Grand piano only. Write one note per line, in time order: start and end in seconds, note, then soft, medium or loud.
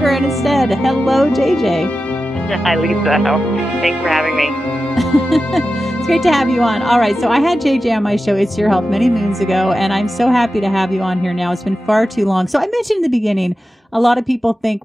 0.00 2.31 F2 soft
0.25 0.68 C3 soft
0.52 0.94 G3 soft
0.79 1.20 C4 soft
1.05 1.47 E4 soft
1.32 1.72 C4 soft
1.56 1.97 E4 soft
1.82 2.23 C4 soft
2.07 2.34 C3 soft
2.35 4.92 F2 soft
2.61 3.05 C3 soft
2.89 3.33 G#3 soft
3.17 3.62 C4 soft
3.44 3.90 F4 soft
3.73 4.20 C4 soft
4.02 4.51 F4 soft
4.33 4.83 C4 soft
4.64 4.95 C3 soft
4.96 8.45 F2 soft
5.29 5.85 C3 soft
5.64 6.23 G3 soft
5.99 6.60 C4 soft
6.37 7.00 E4 soft
6.76 7.41 C4 soft
7.18 7.87 E4 soft
7.59 8.31 C4 soft
8.05 8.49 C3 soft
8.49 12.16 F2 soft
8.57 12.23 F3 soft
8.63 12.30 G#3 soft
8.70 12.37 C4 soft
8.77 12.44 F4 soft
8.84 12.50 C5 soft